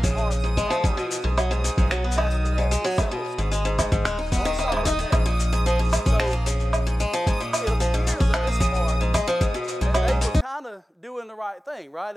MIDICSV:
0, 0, Header, 1, 5, 480
1, 0, Start_track
1, 0, Tempo, 535714
1, 753, Time_signature, 4, 2, 24, 8
1, 9327, End_track
2, 0, Start_track
2, 0, Title_t, "Synth texture"
2, 0, Program_c, 0, 99
2, 0, Note_on_c, 0, 87, 84
2, 9327, Note_off_c, 0, 87, 0
2, 9327, End_track
3, 0, Start_track
3, 0, Title_t, "Steel-string acoustic guitar"
3, 0, Program_c, 1, 25
3, 32, Note_on_c, 1, 49, 76
3, 380, Note_off_c, 1, 49, 0
3, 392, Note_on_c, 1, 44, 65
3, 500, Note_off_c, 1, 44, 0
3, 512, Note_on_c, 1, 56, 81
3, 620, Note_off_c, 1, 56, 0
3, 630, Note_on_c, 1, 53, 100
3, 746, Note_off_c, 1, 53, 0
3, 750, Note_on_c, 1, 44, 79
3, 859, Note_off_c, 1, 44, 0
3, 871, Note_on_c, 1, 47, 73
3, 1100, Note_off_c, 1, 47, 0
3, 1110, Note_on_c, 1, 44, 74
3, 1226, Note_off_c, 1, 44, 0
3, 1231, Note_on_c, 1, 54, 67
3, 1340, Note_off_c, 1, 54, 0
3, 1352, Note_on_c, 1, 44, 78
3, 1460, Note_off_c, 1, 44, 0
3, 1471, Note_on_c, 1, 44, 69
3, 1580, Note_off_c, 1, 44, 0
3, 1593, Note_on_c, 1, 44, 71
3, 1701, Note_off_c, 1, 44, 0
3, 1711, Note_on_c, 1, 54, 88
3, 1820, Note_off_c, 1, 54, 0
3, 1830, Note_on_c, 1, 59, 62
3, 1940, Note_off_c, 1, 59, 0
3, 1951, Note_on_c, 1, 51, 73
3, 2300, Note_off_c, 1, 51, 0
3, 2311, Note_on_c, 1, 44, 65
3, 2420, Note_off_c, 1, 44, 0
3, 2430, Note_on_c, 1, 56, 79
3, 2540, Note_off_c, 1, 56, 0
3, 2549, Note_on_c, 1, 54, 94
3, 2665, Note_off_c, 1, 54, 0
3, 2670, Note_on_c, 1, 44, 71
3, 2780, Note_off_c, 1, 44, 0
3, 2791, Note_on_c, 1, 47, 70
3, 3020, Note_off_c, 1, 47, 0
3, 3032, Note_on_c, 1, 44, 69
3, 3147, Note_off_c, 1, 44, 0
3, 3150, Note_on_c, 1, 56, 70
3, 3259, Note_off_c, 1, 56, 0
3, 3270, Note_on_c, 1, 44, 78
3, 3380, Note_off_c, 1, 44, 0
3, 3392, Note_on_c, 1, 44, 67
3, 3500, Note_off_c, 1, 44, 0
3, 3511, Note_on_c, 1, 44, 73
3, 3620, Note_off_c, 1, 44, 0
3, 3630, Note_on_c, 1, 56, 83
3, 3740, Note_off_c, 1, 56, 0
3, 3750, Note_on_c, 1, 63, 70
3, 3860, Note_off_c, 1, 63, 0
3, 3869, Note_on_c, 1, 59, 69
3, 3979, Note_off_c, 1, 59, 0
3, 3990, Note_on_c, 1, 51, 96
3, 4099, Note_off_c, 1, 51, 0
3, 4109, Note_on_c, 1, 51, 79
3, 4219, Note_off_c, 1, 51, 0
3, 4228, Note_on_c, 1, 44, 89
3, 4345, Note_off_c, 1, 44, 0
3, 4349, Note_on_c, 1, 63, 97
3, 4459, Note_off_c, 1, 63, 0
3, 4470, Note_on_c, 1, 51, 68
3, 4579, Note_off_c, 1, 51, 0
3, 4590, Note_on_c, 1, 44, 78
3, 4700, Note_off_c, 1, 44, 0
3, 4709, Note_on_c, 1, 46, 68
3, 4939, Note_off_c, 1, 46, 0
3, 4951, Note_on_c, 1, 44, 73
3, 5066, Note_off_c, 1, 44, 0
3, 5071, Note_on_c, 1, 53, 68
3, 5180, Note_off_c, 1, 53, 0
3, 5190, Note_on_c, 1, 44, 72
3, 5300, Note_off_c, 1, 44, 0
3, 5311, Note_on_c, 1, 44, 70
3, 5420, Note_off_c, 1, 44, 0
3, 5431, Note_on_c, 1, 61, 66
3, 5540, Note_off_c, 1, 61, 0
3, 5551, Note_on_c, 1, 53, 89
3, 5660, Note_off_c, 1, 53, 0
3, 5671, Note_on_c, 1, 58, 69
3, 5780, Note_off_c, 1, 58, 0
3, 5790, Note_on_c, 1, 49, 73
3, 6139, Note_off_c, 1, 49, 0
3, 6152, Note_on_c, 1, 44, 68
3, 6261, Note_off_c, 1, 44, 0
3, 6273, Note_on_c, 1, 56, 79
3, 6381, Note_off_c, 1, 56, 0
3, 6393, Note_on_c, 1, 53, 102
3, 6507, Note_off_c, 1, 53, 0
3, 6514, Note_on_c, 1, 44, 75
3, 6622, Note_off_c, 1, 44, 0
3, 6634, Note_on_c, 1, 46, 72
3, 6862, Note_off_c, 1, 46, 0
3, 6872, Note_on_c, 1, 44, 73
3, 6986, Note_off_c, 1, 44, 0
3, 6991, Note_on_c, 1, 53, 70
3, 7100, Note_off_c, 1, 53, 0
3, 7113, Note_on_c, 1, 44, 76
3, 7221, Note_off_c, 1, 44, 0
3, 7231, Note_on_c, 1, 44, 71
3, 7340, Note_off_c, 1, 44, 0
3, 7350, Note_on_c, 1, 61, 72
3, 7460, Note_off_c, 1, 61, 0
3, 7471, Note_on_c, 1, 53, 84
3, 7580, Note_off_c, 1, 53, 0
3, 7591, Note_on_c, 1, 58, 68
3, 7700, Note_off_c, 1, 58, 0
3, 7709, Note_on_c, 1, 49, 71
3, 8059, Note_off_c, 1, 49, 0
3, 8071, Note_on_c, 1, 44, 67
3, 8180, Note_off_c, 1, 44, 0
3, 8190, Note_on_c, 1, 56, 78
3, 8300, Note_off_c, 1, 56, 0
3, 8310, Note_on_c, 1, 53, 101
3, 8426, Note_off_c, 1, 53, 0
3, 8430, Note_on_c, 1, 44, 80
3, 8540, Note_off_c, 1, 44, 0
3, 8550, Note_on_c, 1, 47, 68
3, 8780, Note_off_c, 1, 47, 0
3, 8792, Note_on_c, 1, 44, 72
3, 8906, Note_off_c, 1, 44, 0
3, 8911, Note_on_c, 1, 54, 77
3, 9020, Note_off_c, 1, 54, 0
3, 9032, Note_on_c, 1, 44, 82
3, 9140, Note_off_c, 1, 44, 0
3, 9150, Note_on_c, 1, 44, 74
3, 9260, Note_off_c, 1, 44, 0
3, 9270, Note_on_c, 1, 63, 71
3, 9327, Note_off_c, 1, 63, 0
3, 9327, End_track
4, 0, Start_track
4, 0, Title_t, "Analog synth bass"
4, 0, Program_c, 2, 38
4, 0, Note_on_c, 2, 34, 81
4, 561, Note_off_c, 2, 34, 0
4, 1112, Note_on_c, 2, 35, 82
4, 1521, Note_off_c, 2, 35, 0
4, 1590, Note_on_c, 2, 35, 80
4, 2480, Note_off_c, 2, 35, 0
4, 3030, Note_on_c, 2, 32, 74
4, 3440, Note_off_c, 2, 32, 0
4, 3511, Note_on_c, 2, 32, 84
4, 3625, Note_off_c, 2, 32, 0
4, 3630, Note_on_c, 2, 27, 90
4, 4520, Note_off_c, 2, 27, 0
4, 4591, Note_on_c, 2, 34, 100
4, 5361, Note_off_c, 2, 34, 0
4, 5430, Note_on_c, 2, 34, 78
4, 6320, Note_off_c, 2, 34, 0
4, 6870, Note_on_c, 2, 34, 75
4, 7280, Note_off_c, 2, 34, 0
4, 7350, Note_on_c, 2, 34, 84
4, 8240, Note_off_c, 2, 34, 0
4, 8791, Note_on_c, 2, 35, 79
4, 9201, Note_off_c, 2, 35, 0
4, 9270, Note_on_c, 2, 35, 84
4, 9327, Note_off_c, 2, 35, 0
4, 9327, End_track
5, 0, Start_track
5, 0, Title_t, "Drums"
5, 32, Note_on_c, 9, 36, 106
5, 33, Note_on_c, 9, 82, 74
5, 121, Note_off_c, 9, 36, 0
5, 122, Note_off_c, 9, 82, 0
5, 154, Note_on_c, 9, 82, 33
5, 244, Note_off_c, 9, 82, 0
5, 276, Note_on_c, 9, 82, 46
5, 366, Note_off_c, 9, 82, 0
5, 395, Note_on_c, 9, 82, 20
5, 485, Note_off_c, 9, 82, 0
5, 511, Note_on_c, 9, 36, 56
5, 516, Note_on_c, 9, 82, 75
5, 601, Note_off_c, 9, 36, 0
5, 605, Note_off_c, 9, 82, 0
5, 636, Note_on_c, 9, 82, 29
5, 726, Note_off_c, 9, 82, 0
5, 752, Note_on_c, 9, 36, 114
5, 756, Note_on_c, 9, 82, 41
5, 841, Note_off_c, 9, 36, 0
5, 846, Note_off_c, 9, 82, 0
5, 877, Note_on_c, 9, 82, 22
5, 967, Note_off_c, 9, 82, 0
5, 996, Note_on_c, 9, 82, 77
5, 1085, Note_off_c, 9, 82, 0
5, 1233, Note_on_c, 9, 77, 76
5, 1236, Note_on_c, 9, 82, 41
5, 1323, Note_off_c, 9, 77, 0
5, 1325, Note_off_c, 9, 82, 0
5, 1354, Note_on_c, 9, 82, 23
5, 1444, Note_off_c, 9, 82, 0
5, 1475, Note_on_c, 9, 82, 80
5, 1564, Note_off_c, 9, 82, 0
5, 1591, Note_on_c, 9, 36, 107
5, 1595, Note_on_c, 9, 82, 30
5, 1681, Note_off_c, 9, 36, 0
5, 1684, Note_off_c, 9, 82, 0
5, 1712, Note_on_c, 9, 26, 76
5, 1715, Note_on_c, 9, 82, 44
5, 1801, Note_off_c, 9, 26, 0
5, 1804, Note_off_c, 9, 82, 0
5, 1895, Note_on_c, 9, 82, 76
5, 1953, Note_on_c, 9, 77, 78
5, 1985, Note_off_c, 9, 82, 0
5, 2043, Note_off_c, 9, 77, 0
5, 2196, Note_on_c, 9, 82, 45
5, 2286, Note_off_c, 9, 82, 0
5, 2318, Note_on_c, 9, 82, 22
5, 2407, Note_off_c, 9, 82, 0
5, 2434, Note_on_c, 9, 82, 80
5, 2523, Note_off_c, 9, 82, 0
5, 2555, Note_on_c, 9, 82, 33
5, 2644, Note_off_c, 9, 82, 0
5, 2671, Note_on_c, 9, 36, 115
5, 2672, Note_on_c, 9, 77, 65
5, 2675, Note_on_c, 9, 82, 45
5, 2761, Note_off_c, 9, 36, 0
5, 2761, Note_off_c, 9, 77, 0
5, 2764, Note_off_c, 9, 82, 0
5, 3034, Note_on_c, 9, 82, 30
5, 3123, Note_off_c, 9, 82, 0
5, 3154, Note_on_c, 9, 82, 43
5, 3244, Note_off_c, 9, 82, 0
5, 3274, Note_on_c, 9, 82, 23
5, 3364, Note_off_c, 9, 82, 0
5, 3392, Note_on_c, 9, 36, 56
5, 3392, Note_on_c, 9, 77, 71
5, 3395, Note_on_c, 9, 82, 78
5, 3481, Note_off_c, 9, 36, 0
5, 3482, Note_off_c, 9, 77, 0
5, 3485, Note_off_c, 9, 82, 0
5, 3511, Note_on_c, 9, 36, 101
5, 3513, Note_on_c, 9, 82, 31
5, 3601, Note_off_c, 9, 36, 0
5, 3603, Note_off_c, 9, 82, 0
5, 3631, Note_on_c, 9, 26, 74
5, 3634, Note_on_c, 9, 82, 44
5, 3721, Note_off_c, 9, 26, 0
5, 3724, Note_off_c, 9, 82, 0
5, 3754, Note_on_c, 9, 82, 10
5, 3816, Note_off_c, 9, 82, 0
5, 3816, Note_on_c, 9, 82, 13
5, 3871, Note_on_c, 9, 36, 111
5, 3875, Note_off_c, 9, 82, 0
5, 3875, Note_on_c, 9, 82, 75
5, 3936, Note_off_c, 9, 82, 0
5, 3936, Note_on_c, 9, 82, 18
5, 3961, Note_off_c, 9, 36, 0
5, 3994, Note_off_c, 9, 82, 0
5, 3994, Note_on_c, 9, 82, 31
5, 4084, Note_off_c, 9, 82, 0
5, 4112, Note_on_c, 9, 77, 31
5, 4115, Note_on_c, 9, 82, 46
5, 4192, Note_off_c, 9, 77, 0
5, 4192, Note_on_c, 9, 77, 44
5, 4205, Note_off_c, 9, 82, 0
5, 4272, Note_off_c, 9, 77, 0
5, 4272, Note_on_c, 9, 77, 52
5, 4351, Note_on_c, 9, 36, 54
5, 4354, Note_on_c, 9, 82, 82
5, 4361, Note_off_c, 9, 77, 0
5, 4440, Note_off_c, 9, 36, 0
5, 4443, Note_off_c, 9, 82, 0
5, 4476, Note_on_c, 9, 82, 30
5, 4565, Note_off_c, 9, 82, 0
5, 4591, Note_on_c, 9, 36, 117
5, 4593, Note_on_c, 9, 77, 71
5, 4596, Note_on_c, 9, 82, 38
5, 4681, Note_off_c, 9, 36, 0
5, 4682, Note_off_c, 9, 77, 0
5, 4685, Note_off_c, 9, 82, 0
5, 4717, Note_on_c, 9, 82, 21
5, 4806, Note_off_c, 9, 82, 0
5, 4834, Note_on_c, 9, 82, 72
5, 4924, Note_off_c, 9, 82, 0
5, 4955, Note_on_c, 9, 82, 31
5, 5045, Note_off_c, 9, 82, 0
5, 5076, Note_on_c, 9, 82, 41
5, 5165, Note_off_c, 9, 82, 0
5, 5197, Note_on_c, 9, 82, 10
5, 5216, Note_off_c, 9, 82, 0
5, 5216, Note_on_c, 9, 82, 11
5, 5236, Note_off_c, 9, 82, 0
5, 5236, Note_on_c, 9, 82, 13
5, 5254, Note_off_c, 9, 82, 0
5, 5254, Note_on_c, 9, 82, 14
5, 5275, Note_off_c, 9, 82, 0
5, 5275, Note_on_c, 9, 82, 16
5, 5294, Note_off_c, 9, 82, 0
5, 5294, Note_on_c, 9, 82, 19
5, 5310, Note_on_c, 9, 77, 77
5, 5313, Note_off_c, 9, 82, 0
5, 5313, Note_on_c, 9, 82, 78
5, 5400, Note_off_c, 9, 77, 0
5, 5403, Note_off_c, 9, 82, 0
5, 5431, Note_on_c, 9, 36, 99
5, 5434, Note_on_c, 9, 82, 33
5, 5520, Note_off_c, 9, 36, 0
5, 5523, Note_off_c, 9, 82, 0
5, 5552, Note_on_c, 9, 26, 70
5, 5554, Note_on_c, 9, 82, 20
5, 5586, Note_off_c, 9, 82, 0
5, 5586, Note_on_c, 9, 82, 24
5, 5615, Note_off_c, 9, 82, 0
5, 5615, Note_on_c, 9, 82, 29
5, 5641, Note_off_c, 9, 26, 0
5, 5644, Note_off_c, 9, 82, 0
5, 5644, Note_on_c, 9, 82, 35
5, 5674, Note_off_c, 9, 82, 0
5, 5674, Note_on_c, 9, 82, 23
5, 5763, Note_off_c, 9, 82, 0
5, 5793, Note_on_c, 9, 82, 80
5, 5883, Note_off_c, 9, 82, 0
5, 5914, Note_on_c, 9, 82, 29
5, 6003, Note_off_c, 9, 82, 0
5, 6030, Note_on_c, 9, 77, 73
5, 6033, Note_on_c, 9, 82, 44
5, 6120, Note_off_c, 9, 77, 0
5, 6122, Note_off_c, 9, 82, 0
5, 6154, Note_on_c, 9, 82, 21
5, 6244, Note_off_c, 9, 82, 0
5, 6273, Note_on_c, 9, 82, 72
5, 6362, Note_off_c, 9, 82, 0
5, 6394, Note_on_c, 9, 82, 32
5, 6483, Note_off_c, 9, 82, 0
5, 6511, Note_on_c, 9, 36, 99
5, 6512, Note_on_c, 9, 82, 41
5, 6600, Note_off_c, 9, 36, 0
5, 6602, Note_off_c, 9, 82, 0
5, 6633, Note_on_c, 9, 82, 19
5, 6723, Note_off_c, 9, 82, 0
5, 6749, Note_on_c, 9, 77, 72
5, 6752, Note_on_c, 9, 82, 78
5, 6838, Note_off_c, 9, 77, 0
5, 6841, Note_off_c, 9, 82, 0
5, 6873, Note_on_c, 9, 82, 30
5, 6962, Note_off_c, 9, 82, 0
5, 6993, Note_on_c, 9, 82, 43
5, 7083, Note_off_c, 9, 82, 0
5, 7112, Note_on_c, 9, 82, 21
5, 7202, Note_off_c, 9, 82, 0
5, 7232, Note_on_c, 9, 82, 77
5, 7321, Note_off_c, 9, 82, 0
5, 7351, Note_on_c, 9, 36, 100
5, 7354, Note_on_c, 9, 82, 30
5, 7440, Note_off_c, 9, 36, 0
5, 7444, Note_off_c, 9, 82, 0
5, 7470, Note_on_c, 9, 26, 73
5, 7470, Note_on_c, 9, 77, 77
5, 7473, Note_on_c, 9, 82, 41
5, 7560, Note_off_c, 9, 26, 0
5, 7560, Note_off_c, 9, 77, 0
5, 7563, Note_off_c, 9, 82, 0
5, 7596, Note_on_c, 9, 82, 18
5, 7634, Note_off_c, 9, 82, 0
5, 7634, Note_on_c, 9, 82, 16
5, 7676, Note_off_c, 9, 82, 0
5, 7676, Note_on_c, 9, 82, 14
5, 7710, Note_on_c, 9, 36, 101
5, 7716, Note_off_c, 9, 82, 0
5, 7716, Note_on_c, 9, 82, 73
5, 7756, Note_off_c, 9, 82, 0
5, 7756, Note_on_c, 9, 82, 9
5, 7797, Note_off_c, 9, 82, 0
5, 7797, Note_on_c, 9, 82, 7
5, 7800, Note_off_c, 9, 36, 0
5, 7837, Note_off_c, 9, 82, 0
5, 7837, Note_on_c, 9, 82, 31
5, 7926, Note_off_c, 9, 82, 0
5, 7955, Note_on_c, 9, 82, 44
5, 8045, Note_off_c, 9, 82, 0
5, 8076, Note_on_c, 9, 82, 20
5, 8166, Note_off_c, 9, 82, 0
5, 8190, Note_on_c, 9, 36, 51
5, 8192, Note_on_c, 9, 77, 76
5, 8195, Note_on_c, 9, 82, 75
5, 8280, Note_off_c, 9, 36, 0
5, 8282, Note_off_c, 9, 77, 0
5, 8284, Note_off_c, 9, 82, 0
5, 8315, Note_on_c, 9, 82, 30
5, 8405, Note_off_c, 9, 82, 0
5, 8430, Note_on_c, 9, 36, 108
5, 8433, Note_on_c, 9, 82, 42
5, 8519, Note_off_c, 9, 36, 0
5, 8522, Note_off_c, 9, 82, 0
5, 8554, Note_on_c, 9, 82, 19
5, 8634, Note_off_c, 9, 82, 0
5, 8634, Note_on_c, 9, 82, 17
5, 8674, Note_off_c, 9, 82, 0
5, 8674, Note_on_c, 9, 82, 74
5, 8714, Note_off_c, 9, 82, 0
5, 8714, Note_on_c, 9, 82, 13
5, 8793, Note_off_c, 9, 82, 0
5, 8793, Note_on_c, 9, 82, 26
5, 8882, Note_off_c, 9, 82, 0
5, 8909, Note_on_c, 9, 77, 78
5, 8912, Note_on_c, 9, 82, 41
5, 8998, Note_off_c, 9, 77, 0
5, 9001, Note_off_c, 9, 82, 0
5, 9032, Note_on_c, 9, 82, 21
5, 9121, Note_off_c, 9, 82, 0
5, 9154, Note_on_c, 9, 82, 72
5, 9244, Note_off_c, 9, 82, 0
5, 9270, Note_on_c, 9, 36, 99
5, 9272, Note_on_c, 9, 82, 30
5, 9327, Note_off_c, 9, 36, 0
5, 9327, Note_off_c, 9, 82, 0
5, 9327, End_track
0, 0, End_of_file